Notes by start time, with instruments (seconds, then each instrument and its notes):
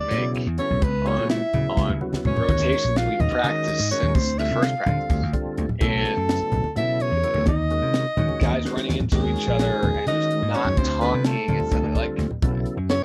Already playing: hollow-body jazz guitar D4, soprano saxophone D5
0.10 slap bass B2, tonewheel organ C#3 F#3 B3 E4 G#4, snare, closed hi-hat
0.34 closed hi-hat, low conga
0.47 slap bass E2
0.58 tonewheel organ C#3 F#3 B3 E4 A4, hollow-body jazz guitar C#4, soprano saxophone C#5, closed hi-hat, low conga
0.70 slap bass B1, low conga
0.82 slap bass C#2, hollow-body jazz guitar B3, soprano saxophone B4, kick, closed hi-hat, high conga, low conga
1.06 tonewheel organ C#3 F#3 B3 E4 G#4, hollow-body jazz guitar C#4, soprano saxophone C#5, closed hi-hat, low conga
1.18 slap bass A#2, low conga
1.29 hollow-body jazz guitar E4, soprano saxophone E5, snare, closed hi-hat
1.53 tonewheel organ C#3 F#3 B3 E4 G#4, slap bass C#3, closed hi-hat, low conga
1.77 slap bass C#2, kick, snare
1.89 slap bass C#2, high tom, high conga
2.01 tonewheel organ C#3 F#3 B3 E4 F#4, high conga
2.13 muted slap bass stroke, snare, high conga
2.25 slap bass C#2, hollow-body jazz guitar C#4, soprano saxophone C#5, floor tom, low conga
2.36 muted slap bass stroke, floor tom, low conga
2.48 slap bass D#2, tonewheel organ D#3 G#3 C#4 F#4 A#4, kick, closed hi-hat, high conga
2.61 low conga
2.72 closed hi-hat
2.84 slap bass A#1
2.96 tonewheel organ D#3 G#3 C#4 F#4 A#4, hollow-body jazz guitar F4, soprano saxophone F5, snare, closed hi-hat
3.08 muted slap bass stroke
3.20 slap bass D#2, hollow-body jazz guitar D#4, soprano saxophone D#5, closed hi-hat, low conga
3.32 high conga, low conga
3.44 slap bass D#3, tonewheel organ D#3 G#3 C#4 F#4 A#4, closed hi-hat
3.68 closed hi-hat, low conga
3.79 slap bass G#2
3.91 tonewheel organ D#3 G#3 C#4 F#4 A#4, hollow-body jazz guitar C#4, soprano saxophone C#5, closed hi-hat
4.03 slap bass D#2, low conga
4.15 slap bass D2, hollow-body jazz guitar C4, soprano saxophone C5, kick, closed hi-hat, high conga
4.27 low conga
4.38 tonewheel organ D3 G3 C4 F4 A4, hollow-body jazz guitar E4, soprano saxophone E5, snare, closed hi-hat
4.51 slap bass C3, low conga
4.62 hollow-body jazz guitar F4, soprano saxophone F5, snare, closed hi-hat
4.86 tonewheel organ D3 G3 C4 F4 A4, slap bass D3, closed hi-hat, low conga
4.98 low conga
5.10 slap bass D2, kick, closed hi-hat
5.23 slap bass D2
5.33 tonewheel organ D3 G3 C4 F4 A4, kick, closed hi-hat, low conga
5.46 muted slap bass stroke
5.57 slap bass D2, closed hi-hat, low conga
5.69 low conga
5.81 slap bass B1, tonewheel organ C#3 F#3 B3 E4 A4, hollow-body jazz guitar A3, soprano saxophone A4, kick, closed hi-hat, high conga
5.93 low conga
6.05 closed hi-hat
6.17 slap bass F#2, low conga
6.28 tonewheel organ C#3 F#3 B3 E4 A4, snare, closed hi-hat
6.41 muted slap bass stroke
6.52 slap bass B1, closed hi-hat, low conga
6.64 high conga, low conga
6.75 slap bass B2, tonewheel organ C#3 F#3 B3 E4 A4, hollow-body jazz guitar E4, soprano saxophone E5, closed hi-hat
7.00 hollow-body jazz guitar C#4, soprano saxophone C#5, closed hi-hat, low conga
7.12 slap bass E2
7.23 tonewheel organ C#3 F#3 B3 E4 A4, closed hi-hat, low conga
7.34 slap bass D2, low conga
7.46 slap bass D#2, hollow-body jazz guitar D#4, soprano saxophone D#5, kick, closed hi-hat, high conga
7.70 tonewheel organ D#3 G#3 C#4 F#4 A#4, closed hi-hat
7.82 slap bass C3
7.93 snare, closed hi-hat, low conga
8.17 slap bass D#3, tonewheel organ D#3 G#3 C#4 F#4 C#5, closed hi-hat, low conga
8.29 high conga
8.41 slap bass D#2, kick, snare
8.53 slap bass D#2
8.65 tonewheel organ D#3 G#3 C#4 F#4 C5, snare
8.77 muted slap bass stroke, snare
8.89 slap bass D#2, snare
9.00 muted slap bass stroke, floor tom, low conga
9.12 slap bass D#2, tonewheel organ D#3 G#3 C#4 F#4 A#4, hollow-body jazz guitar G#3, soprano saxophone G#4, kick, crash, high conga
9.36 snare, closed hi-hat
9.47 slap bass A#1, low conga
9.59 tonewheel organ D#3 G#3 C#4 F#4 A#4, snare, closed hi-hat
9.83 slap bass D#2, closed hi-hat, low conga
9.95 muted slap bass stroke, high conga, low conga
10.07 slap bass D#3, tonewheel organ D#3 G#3 C#4 F#4 A#4, hollow-body jazz guitar D#4, soprano saxophone D#5, snare, closed hi-hat
10.30 closed hi-hat, low conga
10.42 slap bass G#2
10.53 tonewheel organ D#3 G#3 C#4 F#4 C5, hollow-body jazz guitar C#4, soprano saxophone C#5, closed hi-hat, low conga
10.65 slap bass F#2, low conga
10.77 slap bass D2, hollow-body jazz guitar C4, soprano saxophone C5, kick, closed hi-hat, high conga
10.89 low conga
11.01 tonewheel organ D3 G3 C4 F4 A4, hollow-body jazz guitar B3, soprano saxophone B4, snare, closed hi-hat
11.13 slap bass C3, low conga
11.24 hollow-body jazz guitar A3, soprano saxophone A4, snare, closed hi-hat
11.48 tonewheel organ D3 G3 C4 F4 A4, slap bass D3, closed hi-hat, low conga
11.60 high conga, low conga
11.71 slap bass D2, kick, closed hi-hat
11.83 slap bass D2
11.95 tonewheel organ D3 G3 C4 F4 A4, kick, closed hi-hat, low conga
12.07 muted slap bass stroke
12.18 slap bass D2, snare, closed hi-hat, low conga
12.31 low conga
12.42 slap bass B1, tonewheel organ C#3 F#3 B3 E4 A4, kick, closed hi-hat, high conga
12.54 low conga
12.66 closed hi-hat
12.77 slap bass F#2, low conga
12.89 tonewheel organ C#3 F#3 B3 E4 A4, hollow-body jazz guitar C#4, soprano saxophone C#5, snare, closed hi-hat